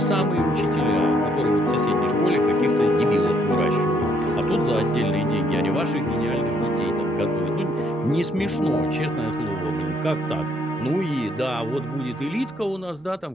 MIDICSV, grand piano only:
0, 0, Header, 1, 2, 480
1, 0, Start_track
1, 0, Key_signature, -6, "minor"
1, 0, Tempo, 851064
1, 204, Time_signature, 4, 2, 24, 8
1, 690, Tempo, 904977
1, 1650, Tempo, 988468
1, 2610, Tempo, 1041667
1, 3090, Tempo, 1129944
1, 3570, Tempo, 1204819
1, 4050, Tempo, 1121495
1, 6146, End_track
2, 0, Start_track
2, 0, Title_t, "Grand piano"
2, 0, Program_c, 0, 0
2, 0, Control_c, 0, 64, 127
2, 0, Note_on_c, 0, 51, 39
2, 0, Note_on_c, 0, 59, 40
2, 0, Note_on_c, 0, 63, 42
2, 0, Note_on_c, 0, 68, 39
2, 104, Note_off_c, 0, 68, 0
2, 104, Note_on_c, 0, 68, 40
2, 169, Note_off_c, 0, 59, 0
2, 210, Note_on_c, 0, 39, 50
2, 213, Note_off_c, 0, 68, 0
2, 216, Control_c, 0, 64, 0
2, 219, Note_off_c, 0, 63, 0
2, 220, Note_off_c, 0, 51, 0
2, 309, Control_c, 0, 64, 127
2, 324, Note_on_c, 0, 68, 37
2, 447, Note_on_c, 0, 59, 38
2, 518, Note_off_c, 0, 68, 0
2, 568, Note_on_c, 0, 68, 38
2, 642, Note_off_c, 0, 59, 0
2, 685, Note_on_c, 0, 63, 40
2, 761, Note_off_c, 0, 68, 0
2, 804, Note_on_c, 0, 68, 39
2, 875, Note_off_c, 0, 63, 0
2, 924, Note_on_c, 0, 59, 42
2, 994, Note_off_c, 0, 68, 0
2, 1051, Note_on_c, 0, 68, 40
2, 1115, Note_off_c, 0, 59, 0
2, 1144, Note_off_c, 0, 39, 0
2, 1171, Note_on_c, 0, 51, 39
2, 1239, Note_off_c, 0, 68, 0
2, 1285, Note_on_c, 0, 68, 37
2, 1360, Note_off_c, 0, 51, 0
2, 1411, Note_on_c, 0, 59, 38
2, 1478, Note_off_c, 0, 68, 0
2, 1523, Note_on_c, 0, 68, 36
2, 1604, Note_off_c, 0, 59, 0
2, 1643, Note_on_c, 0, 63, 39
2, 1717, Note_off_c, 0, 68, 0
2, 1761, Note_on_c, 0, 68, 37
2, 1833, Note_off_c, 0, 63, 0
2, 1880, Note_on_c, 0, 59, 35
2, 1953, Note_off_c, 0, 68, 0
2, 2000, Note_on_c, 0, 68, 34
2, 2074, Note_off_c, 0, 59, 0
2, 2122, Note_off_c, 0, 68, 0
2, 2126, Note_on_c, 0, 39, 45
2, 2133, Control_c, 0, 64, 0
2, 2246, Control_c, 0, 64, 127
2, 2246, Note_on_c, 0, 68, 34
2, 2374, Note_on_c, 0, 58, 35
2, 2439, Note_off_c, 0, 68, 0
2, 2490, Note_on_c, 0, 68, 34
2, 2565, Note_off_c, 0, 58, 0
2, 2613, Note_on_c, 0, 62, 35
2, 2682, Note_off_c, 0, 68, 0
2, 2726, Note_on_c, 0, 68, 33
2, 2800, Note_off_c, 0, 62, 0
2, 2846, Note_on_c, 0, 58, 29
2, 2918, Note_off_c, 0, 68, 0
2, 2971, Note_on_c, 0, 68, 31
2, 3040, Note_off_c, 0, 58, 0
2, 3072, Note_off_c, 0, 39, 0
2, 3094, Note_on_c, 0, 39, 33
2, 3160, Note_off_c, 0, 68, 0
2, 3202, Note_on_c, 0, 62, 27
2, 3325, Note_on_c, 0, 58, 28
2, 3395, Note_off_c, 0, 62, 0
2, 3442, Note_on_c, 0, 68, 25
2, 3520, Note_off_c, 0, 58, 0
2, 3569, Note_on_c, 0, 62, 26
2, 3639, Note_off_c, 0, 68, 0
2, 3689, Note_on_c, 0, 68, 25
2, 3763, Note_off_c, 0, 62, 0
2, 3809, Note_on_c, 0, 58, 26
2, 3888, Note_off_c, 0, 68, 0
2, 3934, Note_on_c, 0, 68, 24
2, 4002, Note_off_c, 0, 58, 0
2, 4035, Note_off_c, 0, 39, 0
2, 4047, Note_on_c, 0, 39, 25
2, 4049, Note_off_c, 0, 68, 0
2, 4060, Control_c, 0, 64, 0
2, 4078, Note_on_c, 0, 51, 23
2, 4108, Note_on_c, 0, 58, 25
2, 4135, Note_on_c, 0, 63, 25
2, 4147, Control_c, 0, 64, 127
2, 4169, Note_on_c, 0, 66, 23
2, 4197, Note_on_c, 0, 75, 27
2, 5745, Note_off_c, 0, 39, 0
2, 5777, Note_off_c, 0, 51, 0
2, 5806, Note_off_c, 0, 58, 0
2, 5834, Note_off_c, 0, 63, 0
2, 5867, Note_off_c, 0, 66, 0
2, 5896, Note_off_c, 0, 75, 0
2, 6146, End_track
0, 0, End_of_file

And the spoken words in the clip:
самые учителя, которые вот в соседней школе каких-то дебилов выращивают, а тут за отдельные деньги они ваших гениальных детей там готовят. Ну, не смешно, честное слово, блин, как так? Ну и да, вот будет элитка у нас, да, там